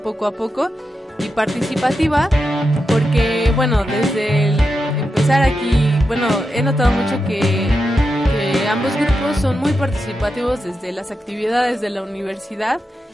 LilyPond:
<<
  \new Staff \with { instrumentName = "Distorted electric guitar" } { \clef bass \time 4/4 \key d \minor \tempo 4 = 106 r1 | <d d'>8 d16 r16 d16 d16 <f f'>8 d8 r16 <c c'>16 r8 d8 | <d d'>8 d16 r16 d16 d16 <f f'>8 d8 r16 <c c'>16 r8 d8 | <g, g>8 g,16 r16 g,16 g,16 <bes, bes>8 <d d'>8 <cis cis'>8 <bes, bes>8 <g, g>16 <d d'>16 |
<g, g>8 g,16 r16 g,16 g,16 <bes, bes>8 <d d'>8 <cis cis'>8 <bes, bes>8 <g, g>16 <d d'>16 | }
  \new DrumStaff \with { instrumentName = "Drums" } \drummode { \time 4/4 r4 r4 sn8 sn16 sn16 sn16 sn16 toml16 toml16 | <cymc bd>4 <cymc sn>8 bd8 <cymc bd>8 bd8 <cymc sn>4 | <cymc bd>4 <cymc sn>8 bd8 <cymc bd>8 bd8 <cymc sn>4 | <cymc bd>4 <cymc sn>8 bd8 <cymc bd>8 bd8 <cymc sn>4 |
<cymc bd>8 bd8 <cymc sn>8 bd8 <cymc bd>8 bd8 sn8 toml16 tomfh16 | }
>>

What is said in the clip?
poco a poco y participativa, porque bueno, desde el empezar aquí, bueno, he notado mucho que que ambos grupos son muy participativos desde las actividades de la universidad